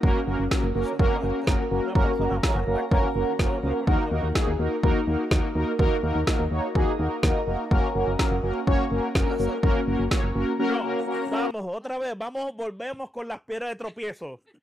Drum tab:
SD |--o---o-|--o---o-|--o---o-|--o---o-|
BD |o-o-o-o-|o-o-o-o-|o-o-o-o-|o-o-o-o-|

SD |--o---o-|--o-----|
BD |o-o-o-o-|o-o-----|